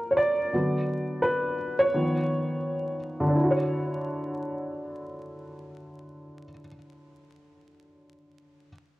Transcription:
0.00 0.49 F3 medium
0.00 0.49 A#3 medium
0.00 0.49 A4 soft
0.00 0.55 A#4 medium
0.11 0.17 C#5 medium
0.17 0.84 D5 medium
0.53 1.55 D3 soft
0.53 1.55 F#3 soft
0.53 1.55 B3 medium
1.22 1.76 B4 medium
1.79 2.95 C#5 loud
1.94 2.96 D#3 medium
1.94 2.96 F3 soft
1.94 2.97 B3 medium
3.20 6.43 D3 medium
3.28 6.51 D4 medium
3.36 6.59 E4 medium
3.43 6.66 F#4 medium
3.51 6.74 C#5 medium

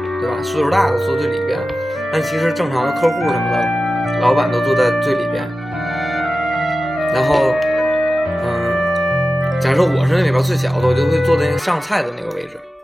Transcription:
0.00 0.74 F#2 soft
0.00 0.74 F#3 soft
0.00 0.27 C4 soft
0.00 1.12 D4 soft
0.00 0.69 F#4 medium
0.29 0.74 C4 soft
0.71 3.24 G2 soft
0.71 1.57 A#4 medium
1.14 2.35 D4 soft
1.54 3.24 D3 soft
1.54 1.98 C5 soft
1.95 2.77 A#3 soft
1.95 2.63 D5 medium
2.37 3.61 D4 soft
2.78 4.44 A#3 soft
2.78 3.24 F5 medium
3.20 5.75 A#1 soft
3.20 4.07 G5 medium
3.62 4.87 D4 soft
4.04 5.75 A#2 soft
4.04 4.41 D5 medium
4.40 4.48 D#5 soft
4.46 5.29 A#3 soft
4.46 5.46 D5 medium
4.88 5.75 D4 soft
5.30 5.75 A#3 soft
5.72 8.28 D#2 soft
5.72 6.99 F5 medium
6.14 7.39 D#4 soft
6.55 8.28 D#3 soft
6.97 7.82 C4 soft
6.97 8.25 D#5 medium
7.40 8.28 D#4 soft
7.83 8.67 C4 soft
8.25 10.83 F2 soft
8.25 9.53 D5 medium
8.68 9.50 C4 soft
9.10 9.92 C3 soft
9.51 10.34 C4 soft
9.51 9.94 C5 soft
9.93 10.82 C3 soft
10.36 11.22 C4 soft
10.79 11.59 F#2 soft
10.79 11.59 B4 medium
11.23 11.59 C4 soft

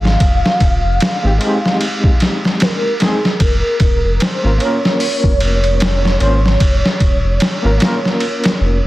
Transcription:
0.00 0.16 G#1 medium
0.00 2.17 F5 loud
0.05 snare soft
0.20 0.41 F1 medium
0.20 kick loud
0.20 ride medium
0.46 snare medium
0.60 0.81 D#1 loud
0.60 kick medium
0.60 ride medium
0.84 0.98 F1 medium
1.00 snare loud
1.00 ride medium
1.23 1.39 G#1 medium
1.23 1.36 G#3 medium
1.23 1.37 C4 medium
1.23 1.37 D#4 medium
1.23 1.38 G4 medium
1.38 2.95 G#3 medium
1.38 2.96 C4 medium
1.38 ride medium
1.43 2.97 D#4 medium
1.43 2.99 G4 loud
1.66 snare soft
1.81 ride medium
2.04 kick medium
2.20 snare medium
2.20 ride medium
2.45 snare soft
2.60 3.02 A#4 loud
2.60 snare loud
2.60 ride medium
3.00 3.27 G#3 loud
3.00 3.27 C4 medium
3.00 3.28 D#4 medium
3.00 3.42 G#4 medium
3.00 3.28 G#4 loud
3.00 snare medium
3.00 ride medium
3.25 snare soft
3.40 3.61 F1 loud
3.40 4.22 A#4 loud
3.40 kick loud
3.40 ride medium
3.80 4.01 D#1 loud
3.80 kick medium
3.80 ride medium
4.04 4.19 F1 medium
4.20 4.60 C5 loud
4.20 snare loud
4.20 ride medium
4.43 4.59 G#1 medium
4.43 4.56 A#3 medium
4.43 4.57 C#4 medium
4.43 4.57 F4 medium
4.43 4.58 A#4 medium
4.58 6.15 A#3 loud
4.58 6.16 C#4 medium
4.58 8.87 C#5 loud
4.58 ride medium
4.63 6.18 F4 medium
4.63 6.19 A#4 loud
4.85 snare medium
5.00 open hi-hat medium
5.24 6.17 F1 medium
5.24 kick medium
5.40 ride medium
5.64 ride soft
5.80 snare loud
5.80 ride medium
6.05 snare soft
6.19 6.56 G#1 medium
6.19 6.46 A#3 medium
6.19 6.47 C#4 medium
6.19 6.47 F4 medium
6.19 6.48 C5 loud
6.19 ride medium
6.46 snare soft
6.60 6.81 F1 medium
6.60 kick loud
6.60 ride medium
6.85 snare medium
7.00 7.21 D#1 loud
7.00 kick medium
7.00 ride medium
7.24 7.38 F1 loud
7.40 snare loud
7.40 ride medium
7.63 7.79 G#1 medium
7.63 7.76 A#3 medium
7.63 7.76 C#4 medium
7.63 7.77 F4 medium
7.63 7.78 A#4 medium
7.78 8.87 A#3 medium
7.78 8.87 C#4 medium
7.78 ride medium
7.82 8.87 F4 medium
7.82 8.87 A#4 loud
7.82 snare loud
8.05 snare soft
8.20 ride medium
8.44 snare loud
8.44 ride medium
8.61 8.81 F1 loud

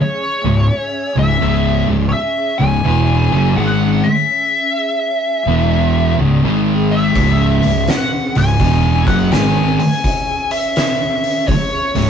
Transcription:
0.00 5.43 C#4 medium
0.00 5.43 G#4 medium
0.00 1.18 C#5 medium
0.00 5.42 E5 medium
0.44 0.67 C#1 medium
0.44 0.65 C#2 medium
0.44 0.65 G#2 medium
1.16 1.39 C#1 medium
1.16 1.36 C#2 medium
1.16 1.37 G#2 medium
1.16 1.85 E5 medium
1.41 1.84 C#1 medium
1.41 1.86 C#2 medium
1.41 1.87 G#2 loud
1.41 1.87 C#3 loud
1.87 2.11 C#1 medium
1.87 2.08 C#2 medium
1.87 2.08 G#2 medium
2.09 2.12 C#5 medium
2.09 2.56 E5 loud
2.58 2.83 C#1 medium
2.58 2.80 C#2 medium
2.58 2.80 G#2 medium
2.58 3.57 G#5 loud
2.84 3.28 E1 loud
2.84 3.30 E2 loud
2.84 3.30 B2 medium
2.84 3.30 E3 loud
3.31 3.55 F#1 medium
3.31 3.56 F#2 loud
3.31 3.56 C#3 medium
3.31 3.56 F#3 medium
3.56 4.00 G#1 loud
3.56 4.02 G#2 loud
3.56 4.03 D#3 loud
3.56 4.03 G#3 loud
3.56 4.05 F#5 loud
4.04 6.15 E5 medium
5.45 6.14 E1 medium
5.45 6.18 E2 medium
5.45 6.18 B2 medium
5.45 6.17 E4 medium
5.45 6.18 B4 medium
5.45 6.17 F#5 medium
5.49 6.18 E3 loud
6.17 6.42 C#1 medium
6.17 6.43 C#2 medium
6.17 6.43 G#2 medium
6.17 6.44 C#3 loud
6.17 6.43 C#4 medium
6.17 12.09 G#4 medium
6.17 6.43 D#5 medium
6.42 7.12 G#1 loud
6.42 7.15 G#2 loud
6.42 7.14 D#3 medium
6.42 7.16 D#3 medium
6.42 7.14 G#3 medium
6.42 7.16 G#3 medium
6.92 7.91 E5 loud
7.14 7.59 C#1 loud
7.14 7.62 C#2 medium
7.14 7.62 G#2 loud
7.14 7.62 C#3 medium
7.14 12.09 C#4 medium
7.14 12.09 E5 medium
7.14 kick loud
7.14 open hi-hat medium
7.63 7.87 C#1 medium
7.63 7.84 C#2 medium
7.63 7.84 G#2 medium
7.63 open hi-hat medium
7.87 8.37 F#5 loud
7.87 snare loud
7.87 open hi-hat medium
8.35 8.59 C#1 medium
8.35 8.56 C#2 medium
8.35 8.56 G#2 medium
8.35 9.07 G#5 loud
8.35 open hi-hat medium
8.59 9.03 E1 medium
8.59 9.06 E2 medium
8.59 9.06 B2 medium
8.59 9.07 E3 loud
8.59 kick loud
8.59 open hi-hat medium
9.07 9.30 F#1 medium
9.07 9.31 F#2 medium
9.07 9.32 C#3 medium
9.07 9.32 F#3 medium
9.07 9.33 F#5 loud
9.07 kick loud
9.07 open hi-hat medium
9.32 9.76 G#1 loud
9.32 9.78 G#2 medium
9.32 9.78 D#3 loud
9.32 9.78 G#3 loud
9.32 9.78 G#5 loud
9.32 snare loud
9.32 open hi-hat medium
9.79 10.53 G#5 loud
9.79 open hi-hat medium
10.04 kick loud
10.04 open hi-hat medium
10.51 11.47 E5 medium
10.51 open hi-hat medium
10.76 snare loud
10.76 open hi-hat medium
11.24 open hi-hat medium
11.47 12.09 C#5 medium
11.47 muted fingered electric bass stroke soft
11.47 muted distorted electric guitar stroke medium
11.47 kick loud
11.47 open hi-hat medium
11.94 12.09 C#1 medium
11.94 12.09 C#2 medium
11.94 12.09 G#2 medium
11.94 open hi-hat medium

